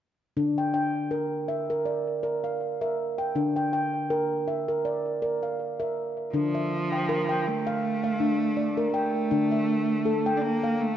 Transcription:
0.37 D3 D4
0.58 G5
0.74 G5
1.11 A#4
1.48 E5
1.70 A#4
1.85 D5
2.23 A#4
2.44 F5
2.81 A#4 E5
3.18 G5
3.35 D3 D4
3.56 G5
3.73 G5
4.10 A#4
4.48 E5
4.68 A#4
4.85 D5
5.22 A#4
5.43 F5
5.80 A#4 E5
6.33 D3 F3 D4
6.55 E5
6.92 G5
7.09 A#4
7.29 G5
7.47 A3
7.67 F5
8.04 F5
8.20 D4
8.57 D5
8.77 A#4
8.94 A3 G5
9.31 D3 D4
9.52 E5
10.05 A4
10.26 G5
10.37 D4
10.42 A#3
10.64 F5
10.80 A3

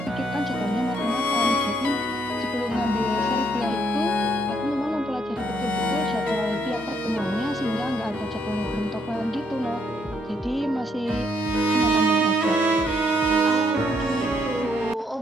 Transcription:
0.07 B1 F#3 B4 F#5
0.53 B3 D#4 A#4 D#5
0.97 B3 C#4 D#4 G#4 D#5 C#6
1.41 B3 D#4 D#5
1.85 B3 D#4 F#4 D#5 B5
2.29 B3 D#4 G#4 D#5
2.71 C#2 A#3 F#4 A#5
3.17 G#3 E4 C#5
3.60 G#3 E4 C#5 G#5
4.04 G#3 E4 F#4 C#5
4.47 G#3 E4 G#4 C#5
4.91 G#3 E4 C#5
5.36 C#2 F#3 A#4 F#5
5.79 A#3 E4 A#4
6.25 E3 A#3 E4 A#4 E5
6.70 D#3 A#3 E4 A#4 D#5
7.16 C#3 A#3 E4 F#4 A#4 C#5
7.64 A#3 E4 G#4 A#4
8.13 D#2 B2 G4 B4
8.63 G3 D#4 A#4
9.13 A#2 G3 D#4 G4 A#4
9.63 G3 D#4 G#4 A#4
10.12 G3 D#4 G4 A#4
10.61 G3 D#4 A#4
11.06 G#2 D#4 D#5
11.53 G#3 D#4 B4
11.98 D#5
12.40 G#3 D#4 E4 B4 C#5 E5
12.86 D#4 B4 D#5
13.30 G#3 D#4 B4
13.75 A#1 C#4 A#4 C#5
14.20 G3 D#4 G#4 C#5
14.65 A#3 G4 A#4

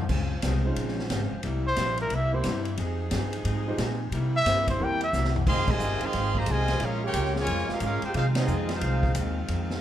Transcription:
Already playing: F3 F4 C5
0.09 C#2 C#3 F3 G#3 C4 C#4, kick, crash
0.42 C2 C#3 F3 G#3 C4, snare, hi-hat pedal, ride
0.64 G#3 C#4 D#4 F4 C5
0.76 A#1 C#3 F3 G#3 C4, ride
0.88 snare
0.99 snare
1.10 G#1 C#3 F3 G#3 C4, snare, hi-hat pedal, ride
1.32 muted upright bass stroke
1.43 C2 C3 G3 A#3 E4, ride
1.67 C5
1.76 A#1 C3 G3 A#3 E4, snare, hi-hat pedal, ride
1.97 ride
2.02 A#4
2.10 C2 C3 G3 A#3 E4, ride
2.15 E5
2.32 A#3 C4 E4 G4 C5
2.43 G2 C3 G3 A#3 E4, snare, hi-hat pedal, ride
2.65 ride
2.77 F2 F3 C4 D#4 G#4, ride
3.11 G2 F3 C4 D#4 G#4, snare, hi-hat pedal, ride
3.33 ride
3.45 G#2 F3 C4 D#4 G#4, ride
3.67 G#3 D#4 F4 G4 C5
3.78 A#2 F3 C4 D#4 G#4, snare, hi-hat pedal, ride
4.12 C3 G3 A#3 E4, ride
4.37 E5
4.45 G2 C3 G3 A#3 C4 E4 G4 C5, snare, hi-hat pedal, ride
4.67 C5, kick, ride
4.79 E2 C3 G3 A#3 C4 E4 G4 A#4
4.84 G5
5.01 E5, ride
5.13 C2 C3 G3 A#3 E4, snare, hi-hat pedal
5.25 snare
5.36 floor tom
5.46 F1 D#3 F3 G#3 C4 D#4 F4 G#4 D#5 F5 C6, kick, crash
5.68 C3 D#3 G#3 F4 C5 D#5 G#5, kick, crash
5.79 G1 F3 C4 D#4 G#4, hi-hat pedal
6.01 D#3 G#3 C4, muted upright bass stroke, ride
6.05 G#4 D#5 F5 C6
6.13 G#1 F3 C4 D#4 G#4, snare, ride
6.35 A#3 C5 D#5 A#5, kick
6.39 G4
6.46 C2 C3 D#3 F3 G#3 C4 D#4 G#4, hi-hat pedal, ride
6.50 F4 C5 D#5 G#5
6.68 snare, ride
6.80 A#1 A#2 C#3 G#3 A#3 C#4 F4 G#4, ride
6.84 A#4 F5
7.04 G#3 C#4 F4 G4 A#4 C#5 G5
7.13 C#2 A#2 G#3 C#4 F4, hi-hat pedal, ride
7.25 snare
7.36 C#3 F3 G#3 F4 A#4 C#5, snare
7.40 G#5
7.47 F2 A#2 G#3 C#4, ride
7.51 F4
7.58 snare
7.69 G#3 C#4 F4, muted upright bass stroke, snare
7.73 C#4 G#4 A#4 F5
7.80 G#2 A#2 G#3 C#4 F4, hi-hat pedal, ride
7.84 C#4 G#4 A#4 F5
8.02 D#4 G4 G#4 C5 G5, muted upright bass stroke, ride
8.14 F2 C3 D#3 G#3 C4 D#4 F4 G#4 C5 F5, ride
8.35 G#3 C4 D#4, snare, ride
8.40 C4 F4 G#4 D#5
8.48 F2 D#3 G#3 C4, hi-hat pedal
8.69 G#3 C4 F4, snare, ride
8.73 D#4 G#4 C5 F5
8.81 C2 F2 D#3 G#3 C4, ride
9.03 kick
9.15 D#2 F2 D#3 G#3 C4, hi-hat pedal, ride
9.48 F2 D#3 G#3 C4, ride
9.70 snare

